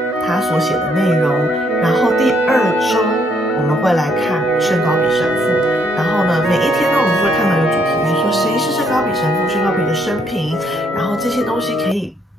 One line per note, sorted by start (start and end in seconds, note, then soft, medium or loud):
0.00 0.12 B3 soft
0.00 0.14 B4 medium
0.00 0.11 D#5 medium
0.00 0.12 F#5 soft
0.12 0.82 B2 medium
0.12 0.34 D#4 medium
0.12 0.35 D#5 soft
0.12 0.93 D#5 medium
0.12 0.92 F#5 medium
0.32 0.53 B3 soft
0.32 0.54 F#5 soft
0.51 0.72 D#4 medium
0.51 0.75 D#5 soft
0.71 0.89 B3 soft
0.71 0.92 F#5 soft
0.90 1.59 B2 medium
0.90 1.10 D#4 medium
0.90 1.69 B4 medium
0.90 1.29 D#5 medium
0.90 1.14 D#5 medium
1.09 1.30 B3 soft
1.09 1.32 F#5 medium
1.28 1.50 D#4 soft
1.28 1.51 D#5 medium
1.28 1.70 E5 medium
1.49 1.68 B3 medium
1.49 1.69 F#5 soft
1.68 2.40 A2 medium
1.68 1.90 A3 medium
1.68 2.92 B4 loud
1.68 1.92 D#5 medium
1.68 2.10 F#5 medium
1.89 2.09 B3 medium
1.89 2.12 F#5 medium
2.08 2.31 A3 medium
2.08 2.31 D#5 medium
2.08 3.83 A5 medium
2.30 2.50 B3 medium
2.30 2.50 F#5 medium
2.50 3.20 A2 medium
2.50 2.71 A3 medium
2.50 2.73 D#5 medium
2.69 2.91 B3 medium
2.69 2.93 F#5 medium
2.89 3.11 A3 medium
2.89 3.69 A4 medium
2.89 3.12 D#5 medium
3.10 3.29 B3 medium
3.10 3.30 F#5 medium
3.30 3.99 A2 medium
3.30 3.51 A3 medium
3.30 3.51 D#5 medium
3.50 3.71 B3 medium
3.50 3.71 F#5 medium
3.70 3.91 A3 medium
3.70 3.91 D#5 medium
3.89 4.07 B3 medium
3.89 4.08 F#5 medium
4.08 4.29 G#2 medium
4.08 6.27 B2 medium
4.08 6.46 B4 loud
4.08 8.68 D#5 medium
4.08 4.50 G#5 medium
4.27 4.49 B2 medium
4.47 4.67 D#3 medium
4.47 4.87 F#5 medium
4.66 4.87 G#3 medium
4.86 5.06 D#3 medium
4.86 5.27 G#5 medium
5.05 5.25 B2 medium
5.24 5.46 G#2 medium
5.24 5.66 E5 medium
5.44 5.65 B2 medium
5.63 5.85 D#3 medium
5.63 6.04 F#5 medium
5.83 6.05 G#3 medium
6.04 6.25 D#3 medium
6.04 6.46 G#5 medium
6.23 6.42 B2 medium
6.43 6.64 A#2 medium
6.43 8.82 A#2 medium
6.43 7.64 C#5 loud
6.43 7.25 A#5 medium
6.63 6.85 C#3 medium
6.84 7.05 D#3 medium
7.04 7.25 G3 medium
7.23 7.45 D#3 medium
7.23 7.64 G5 medium
7.44 7.65 C#3 medium
7.64 7.85 A#2 medium
7.64 8.04 D#5 medium
7.64 8.06 G5 medium
7.83 8.06 C#3 medium
8.04 8.26 D#3 medium
8.04 8.88 D#5 medium
8.04 8.85 A#5 medium
8.24 8.46 G3 medium
8.45 8.67 D#3 medium
8.66 8.86 C#3 medium
8.85 9.08 G#2 medium
8.85 10.21 B2 medium
8.85 9.69 B4 medium
8.85 10.20 D#5 medium
8.85 9.65 G#5 medium
9.07 9.28 B2 medium
9.27 9.49 D#3 medium
9.47 9.69 G#3 medium
9.66 9.90 D#3 medium
9.66 10.23 A#4 medium
9.66 10.22 F#5 medium
9.89 10.11 B2 medium
10.09 10.31 G#2 medium
10.29 10.50 B2 medium
10.51 10.74 C#3 soft
10.51 11.42 C#3 medium
10.51 10.60 G#4 medium
10.51 11.42 E5 medium
10.51 11.36 E5 medium
10.59 10.69 A#4 medium
10.67 10.78 G#4 medium
10.72 10.96 E3 soft
10.76 10.86 A#4 medium
10.85 10.95 G#4 medium
10.93 11.18 G#3 soft
10.93 11.04 A#4 medium
11.02 11.42 G#4 medium
11.17 11.39 B3 soft
11.39 11.65 A#2 soft
11.39 11.92 D#3 medium
11.39 11.92 G4 medium
11.39 11.92 D#5 medium
11.39 11.92 D#5 soft
11.63 11.87 D#3 soft
11.85 11.92 G3 soft